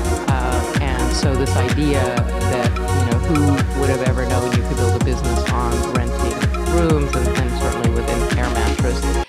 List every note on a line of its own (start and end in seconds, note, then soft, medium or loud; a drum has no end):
0.00 1.19 D#3 medium
0.00 4.97 F#3 medium
0.00 1.21 C4 medium
0.00 1.19 F4 medium
0.04 0.13 D#2 medium
0.04 0.23 D#4 medium
0.04 0.23 F4 medium
0.04 0.23 F#4 medium
0.04 0.23 A#4 medium
0.04 0.23 F5 medium
0.04 open hi-hat loud
0.17 closed hi-hat medium
0.28 0.37 D#1 medium
0.28 0.49 D#4 loud
0.28 0.49 F4 medium
0.28 0.49 F#4 medium
0.28 0.49 A#4 medium
0.28 0.49 F5 loud
0.28 kick loud
0.28 closed hi-hat medium
0.40 closed hi-hat soft
0.52 0.60 D#2 loud
0.52 0.73 D#4 medium
0.52 0.73 F4 medium
0.52 0.73 F#4 medium
0.52 0.73 A#4 medium
0.52 0.73 F#5 medium
0.52 open hi-hat loud
0.64 open hi-hat medium
0.75 0.93 D#2 medium
0.75 0.84 D#4 medium
0.75 0.84 F4 medium
0.75 0.84 F#4 medium
0.75 0.84 A#4 medium
0.75 0.84 G#5 loud
0.75 kick loud
0.75 clap loud
0.75 closed hi-hat medium
0.87 0.96 D#4 medium
0.87 0.96 F4 medium
0.87 0.96 F#4 medium
0.87 0.96 A#4 medium
0.87 0.96 G#5 loud
0.87 closed hi-hat soft
0.99 1.16 A#1 medium
0.99 1.19 D#4 medium
0.99 1.19 F4 medium
0.99 1.19 F#4 medium
0.99 1.19 A#4 medium
0.99 1.19 F#5 medium
0.99 open hi-hat loud
1.11 closed hi-hat soft
1.23 1.40 F#2 loud
1.23 8.75 C#3 medium
1.23 4.97 A#3 medium
1.23 4.97 F#4 medium
1.23 1.41 F#4 loud
1.23 1.41 A#4 medium
1.23 1.41 C#5 loud
1.23 kick loud
1.23 closed hi-hat medium
1.35 closed hi-hat soft
1.46 1.63 F#2 loud
1.46 1.55 F#4 medium
1.46 1.55 A#4 medium
1.46 1.55 F#5 medium
1.46 open hi-hat loud
1.58 1.67 F#4 medium
1.58 1.67 A#4 medium
1.58 1.67 D#5 loud
1.58 closed hi-hat soft
1.70 1.78 F#2 medium
1.70 1.90 F#4 medium
1.70 1.90 A#4 medium
1.70 1.90 F#5 loud
1.70 kick loud
1.70 clap loud
1.70 closed hi-hat medium
1.82 open hi-hat medium
1.94 2.02 F#2 medium
1.94 2.12 F#4 medium
1.94 2.12 A#4 medium
1.94 2.12 C#5 medium
1.94 open hi-hat loud
2.06 closed hi-hat medium
2.17 2.26 F#1 medium
2.17 2.38 F#4 loud
2.17 2.38 A#4 medium
2.17 2.38 C#5 loud
2.17 kick loud
2.17 closed hi-hat medium
2.17 high woodblock medium
2.29 closed hi-hat soft
2.41 2.49 F#2 medium
2.41 2.50 F#4 loud
2.41 2.50 A#4 medium
2.41 2.50 C#5 loud
2.41 open hi-hat loud
2.53 2.62 F#4 medium
2.53 2.62 A#4 medium
2.53 2.62 D#5 loud
2.53 closed hi-hat medium
2.64 2.73 F#2 medium
2.64 2.85 F#4 medium
2.64 2.85 A#4 medium
2.64 2.85 D#5 loud
2.64 kick loud
2.64 clap loud
2.64 closed hi-hat medium
2.76 high woodblock medium
2.88 3.05 F#2 loud
2.88 3.06 F#4 medium
2.88 3.06 A#4 medium
2.88 3.06 F#5 medium
2.88 open hi-hat loud
3.00 closed hi-hat soft
3.12 3.29 F#2 loud
3.12 3.30 F#4 loud
3.12 3.30 A#4 medium
3.12 3.30 C#5 loud
3.12 kick loud
3.12 closed hi-hat medium
3.24 closed hi-hat soft
3.35 3.52 F#2 loud
3.35 3.44 F#4 medium
3.35 3.44 A#4 medium
3.35 3.44 F#5 medium
3.35 open hi-hat loud
3.35 high woodblock medium
3.47 3.56 F#4 medium
3.47 3.56 A#4 medium
3.47 3.56 D#5 medium
3.47 closed hi-hat medium
3.59 3.67 F#2 medium
3.59 3.79 F#4 loud
3.59 3.79 A#4 medium
3.59 3.79 F#5 loud
3.59 kick loud
3.59 clap loud
3.59 closed hi-hat medium
3.59 high woodblock medium
3.71 open hi-hat medium
3.83 3.91 F#2 medium
3.83 4.01 F#4 medium
3.83 4.01 A#4 medium
3.83 4.01 C#5 medium
3.83 open hi-hat loud
3.94 closed hi-hat medium
4.06 4.15 F#1 medium
4.06 4.27 F#4 loud
4.06 4.27 A#4 medium
4.06 4.27 C#5 loud
4.06 kick loud
4.06 closed hi-hat medium
4.18 closed hi-hat soft
4.30 4.38 F#2 medium
4.30 4.39 F#4 medium
4.30 4.39 A#4 medium
4.30 4.39 C#5 loud
4.30 open hi-hat loud
4.42 4.51 F#4 medium
4.42 4.51 A#4 medium
4.42 4.51 D#5 loud
4.42 open hi-hat medium
4.53 4.62 F#2 loud
4.53 4.74 F#4 loud
4.53 4.74 A#4 medium
4.53 4.74 D#5 loud
4.53 kick loud
4.53 clap loud
4.53 closed hi-hat medium
4.65 closed hi-hat soft
4.77 4.94 F#2 loud
4.77 4.95 F#4 medium
4.77 4.95 A#4 medium
4.77 4.95 F#5 medium
4.77 open hi-hat loud
4.89 closed hi-hat medium
5.01 5.18 C#2 loud
5.01 8.75 F3 medium
5.01 6.88 G#3 medium
5.01 5.19 F4 loud
5.01 8.75 F4 medium
5.01 5.19 G#4 medium
5.01 5.19 C#5 loud
5.01 kick loud
5.01 closed hi-hat medium
5.12 closed hi-hat soft
5.24 5.41 C#2 loud
5.24 5.33 F4 medium
5.24 5.33 G#4 medium
5.24 5.33 F5 medium
5.24 open hi-hat loud
5.36 5.45 F4 medium
5.36 5.45 G#4 medium
5.36 5.45 D#5 loud
5.36 closed hi-hat medium
5.48 5.57 C#2 medium
5.48 5.68 F4 loud
5.48 5.68 G#4 medium
5.48 5.68 F5 loud
5.48 kick loud
5.48 clap loud
5.48 closed hi-hat medium
5.60 open hi-hat medium
5.72 5.80 C#2 medium
5.72 5.90 F4 medium
5.72 5.90 G#4 medium
5.72 5.90 C#5 medium
5.72 open hi-hat loud
5.83 closed hi-hat medium
5.95 6.04 G#1 medium
5.95 6.16 F4 loud
5.95 6.16 G#4 medium
5.95 6.16 C#5 loud
5.95 kick loud
5.95 closed hi-hat medium
5.95 high woodblock medium
6.07 closed hi-hat soft
6.19 6.27 C#2 medium
6.19 6.28 F4 loud
6.19 6.28 G#4 medium
6.19 6.28 C#5 loud
6.19 open hi-hat loud
6.30 6.40 F4 medium
6.30 6.40 G#4 medium
6.30 6.40 D#5 loud
6.30 closed hi-hat medium
6.42 6.51 C#2 medium
6.42 6.63 F4 loud
6.42 6.63 G#4 medium
6.42 6.63 D#5 loud
6.42 kick loud
6.42 clap loud
6.42 closed hi-hat medium
6.54 high woodblock medium
6.66 6.83 C#2 loud
6.66 6.84 F4 medium
6.66 6.84 G#4 medium
6.66 6.84 F5 loud
6.66 open hi-hat loud
6.78 closed hi-hat medium
6.90 7.07 C#2 loud
6.90 8.77 A#3 medium
6.90 7.08 F4 loud
6.90 7.08 G#4 medium
6.90 7.08 C#5 loud
6.90 kick loud
6.90 closed hi-hat medium
7.01 closed hi-hat soft
7.13 7.30 C#2 loud
7.13 7.22 F4 medium
7.13 7.22 G#4 medium
7.13 7.22 F5 medium
7.13 open hi-hat loud
7.13 high woodblock medium
7.25 7.34 F4 medium
7.25 7.34 G#4 medium
7.25 7.34 D#5 medium
7.25 closed hi-hat medium
7.37 7.45 C#2 medium
7.37 7.57 F4 loud
7.37 7.57 G#4 medium
7.37 7.57 F5 loud
7.37 kick loud
7.37 clap loud
7.37 closed hi-hat medium
7.37 high woodblock medium
7.49 open hi-hat medium
7.60 7.69 C#2 medium
7.60 7.79 F4 medium
7.60 7.79 G#4 medium
7.60 7.79 C#5 medium
7.60 open hi-hat loud
7.72 closed hi-hat medium
7.84 8.01 C#2 medium
7.84 8.05 F4 loud
7.84 8.05 G#4 medium
7.84 8.05 C#5 loud
7.84 kick loud
7.84 closed hi-hat medium
7.96 closed hi-hat soft
8.08 8.25 G#1 medium
8.08 8.17 F4 medium
8.08 8.17 G#4 medium
8.08 8.17 C#5 loud
8.08 open hi-hat loud
8.20 8.29 F4 medium
8.20 8.29 G#4 medium
8.20 8.29 D#5 loud
8.20 open hi-hat medium
8.31 8.49 C#2 loud
8.31 8.52 F4 medium
8.31 8.52 G#4 medium
8.31 8.52 D#5 loud
8.31 kick loud
8.31 snare medium
8.31 clap loud
8.31 closed hi-hat medium
8.43 snare medium
8.43 closed hi-hat soft
8.55 8.72 C#2 loud
8.55 8.73 F4 medium
8.55 8.73 G#4 medium
8.55 8.73 F5 medium
8.55 open hi-hat loud
8.67 snare medium
8.67 closed hi-hat medium
8.79 8.96 A#1 loud
8.79 8.97 C#4 loud
8.79 8.97 F4 medium
8.79 8.97 G#4 medium
8.79 8.97 A#4 medium
8.79 8.97 F5 loud
8.79 kick loud
8.79 closed hi-hat medium
8.79 crash loud
8.90 closed hi-hat soft
9.02 9.19 A#1 loud
9.02 9.11 C#4 medium
9.02 9.11 F4 medium
9.02 9.11 G#4 medium
9.02 9.11 A#4 medium
9.02 9.11 A#5 medium
9.02 open hi-hat loud
9.14 9.23 C#4 medium
9.14 9.23 F4 medium
9.14 9.23 G#4 medium
9.14 9.23 A#4 medium
9.14 9.23 G#5 medium
9.14 closed hi-hat medium